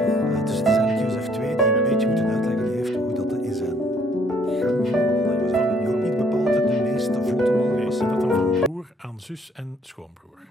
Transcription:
0.00 0.63 G2 medium
0.00 0.07 A3 soft
0.00 0.51 B3 soft
0.00 0.36 A4 soft
0.00 0.70 B4 medium
0.00 0.71 C#5 medium
0.00 0.71 D5 medium
0.00 0.66 E5 medium
0.07 0.31 A3 soft
0.22 0.47 D3 soft
0.36 0.61 A4 soft
0.51 0.67 B3 soft
0.66 2.56 A2 medium
0.66 1.60 E5 medium
0.82 1.07 A4 soft
0.97 1.22 B3 soft
1.12 1.38 A3 soft
1.29 1.54 A4 soft
1.43 1.60 B4 soft
1.59 1.87 A4 soft
1.59 2.60 C#5 medium
1.74 2.02 B3 soft
1.91 2.19 A3 soft
2.08 2.36 E3 soft
2.25 2.53 A4 soft
2.43 2.60 B3 soft
2.58 4.59 B2 soft
2.58 3.62 B4 soft
2.77 3.05 F#4 soft
2.94 3.22 D4 soft
3.13 3.40 C#4 soft
3.29 3.56 F#4 soft
3.47 3.63 G4 soft
3.62 3.89 F#4 soft
3.79 4.07 D4 soft
3.97 4.24 C#4 soft
4.14 4.41 F#3 soft
4.30 4.57 F#4 soft
4.30 4.63 A4 medium
4.48 4.64 D4 soft
4.62 6.46 B2 soft
4.62 4.94 B4 medium
4.79 5.05 A3 soft
4.94 5.20 F#4 soft
4.94 5.58 D5 medium
5.09 5.35 B3 soft
5.25 5.51 A3 soft
5.41 5.85 F#4 soft
5.54 6.48 E5 medium
5.71 5.97 A3 soft
5.87 6.13 F#4 soft
6.02 6.28 B3 soft
6.18 6.43 A3 soft
6.33 6.58 F#4 soft
6.46 8.28 B2 medium
6.46 7.40 D5 medium
6.64 6.89 A3 soft
6.79 7.04 F#4 soft
6.95 7.20 B3 soft
7.09 7.35 A3 soft
7.26 7.69 F#4 soft
7.39 8.02 B4 medium
7.55 7.80 A3 soft
7.71 7.96 F#4 soft
7.87 8.12 B3 soft
8.00 8.27 A3 soft
8.00 8.32 A4 medium
8.17 8.33 F#4 soft
8.30 8.66 F#2 medium
8.30 8.62 A#4 medium
8.46 8.66 A#3 soft
8.63 8.66 C#5 medium

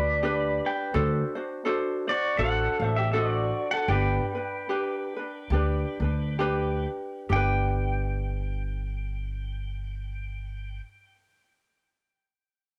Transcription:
0.00 0.58 D2 medium
0.00 0.22 D4 soft
0.00 0.23 F#4 soft
0.00 0.22 B4 medium
0.00 0.61 D5 medium
0.00 0.68 B5 loud
0.23 0.94 D4 medium
0.23 0.94 G4 medium
0.23 0.95 B4 medium
0.66 0.93 B4 medium
0.66 0.93 G5 medium
0.94 1.21 D2 loud
0.94 1.35 D4 medium
0.94 1.35 F#4 medium
0.94 1.35 A4 medium
0.94 1.34 C5 medium
1.35 1.64 D4 medium
1.35 1.65 F#4 medium
1.35 1.65 C5 medium
1.65 2.07 D4 medium
1.65 2.08 F#4 medium
1.65 2.07 A4 medium
1.65 2.06 C5 medium
2.07 2.38 D4 soft
2.07 2.38 F#4 soft
2.07 2.37 F#4 medium
2.07 2.38 C5 medium
2.07 2.37 D5 medium
2.38 2.66 A1 loud
2.38 2.81 D4 medium
2.38 2.81 F#4 medium
2.38 2.81 A4 medium
2.38 2.93 A4 medium
2.38 2.81 C5 medium
2.38 2.86 F#5 loud
2.80 3.50 A1 medium
2.80 3.13 F#4 soft
2.80 3.13 C5 medium
2.85 3.12 D4 soft
2.85 2.97 E5 loud
2.97 3.12 G4 medium
2.97 3.11 E5 medium
3.12 3.90 D4 medium
3.12 3.69 F#4 medium
3.12 3.92 F#4 medium
3.12 3.88 A4 medium
3.12 3.90 C5 medium
3.12 3.30 D#5 medium
3.30 3.71 D5 medium
3.71 3.88 A4 medium
3.71 3.89 F#5 medium
3.88 4.18 G1 loud
3.88 4.35 D4 medium
3.88 4.34 G4 medium
3.88 4.34 B4 medium
3.88 6.88 B4 medium
3.88 6.87 G5 loud
4.35 4.69 D4 soft
4.35 4.68 B4 medium
4.69 5.16 D4 medium
4.69 5.16 G4 medium
4.69 5.15 B4 medium
5.16 5.52 D4 medium
5.16 5.51 B4 medium
5.50 5.83 D2 medium
5.50 6.02 D4 medium
5.50 6.01 G4 medium
5.50 6.01 B4 medium
6.00 6.84 D2 medium
6.00 6.38 B4 medium
6.04 6.39 D4 soft
6.39 7.31 D4 medium
6.39 7.29 G4 medium
6.39 7.35 B4 loud
7.29 10.78 G1 loud
7.29 10.85 D4 medium
7.29 10.82 G4 medium
7.29 10.81 G5 medium
7.36 10.88 B4 loud

